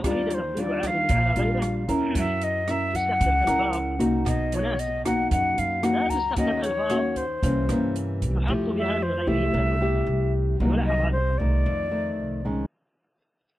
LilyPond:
<<
  \new Staff \with { instrumentName = "Flute" } { \time 4/4 \key ees \lydian \tempo 4 = 114 d''8 c''8 d''8 f''2 r8 | fes''8 ees''8 fes''8 ges''2 r8 | dis''8 des''8 dis''8 fis''8 fis''8 f''8 fis''8 ais''8 | ees''8 des''4 c''4. r4 |
\key f \major r8 e''8 c''8 e''2 r8 | r8 ees''8 c''8 d''2 r8 | }
  \new Staff \with { instrumentName = "Nylon-string guitar" } { \time 4/4 \key ees \lydian << { <g d' f'>8 r8 <g d' f'>4 r8 <g d' f'>4 <des' e' bes'>8~ | <des' e' bes'>4 <des' fes' bes'>4 r8 <des' fes' bes'>4 <bes ees' ges'>8~ | <bes ees' ges'>4 r8 <ais dis' fis'>4. <ais dis' fis'>8 r8 | <bes des' ges'>8 r8 <bes des' ges'>8 r8 <e bes des'>8 <e bes des'>4. |
\key f \major <a e' g'>4 r8 <a e' g'>4 <a e' g'>4. | <ges bes ees'>4 r8 <ees a>4 <ees a>4 <ees aes des'>8 | } \\ { ees2 bes,2 | ges2 des2 | b,2 fis,2 | ees2 c2 |
f2 c2 | c2 f,2 | } >> }
  \new Staff \with { instrumentName = "Upright bass" } { \clef bass \time 4/4 \key ees \lydian ees,2 bes,,8 bes,,4 ees,8 | ges,2 des,8 des,4 c,8 | b,,2 fis,8 fis,4 des,8 | ees,2 c,8 g,4 c,8 |
\key f \major f,4. c,8 c,4 c,4 | c,4. c,8 f,4 c,4 | }
  \new DrumStaff \with { instrumentName = "Drums" } \drummode { \time 4/4 <hh bd ss>8 hh8 hh8 <hh bd ss>8 <hh bd>8 hh8 <hh ss>8 <hh bd>8 | <hh bd>8 hh8 <hh ss>8 <hh bd>8 <hh bd>8 <hh ss>8 hh8 <hh bd>8 | <hh bd ss>8 hh8 hh8 <hh bd ss>8 <hh bd>8 hh8 <hh ss>8 <hh bd>8 | <hh bd>8 hh8 <hh ss>8 <hh bd>8 <hh bd>8 <hh ss>8 hh8 <hh bd>8 |
r4 r4 r4 r4 | r4 r4 r4 r4 | }
>>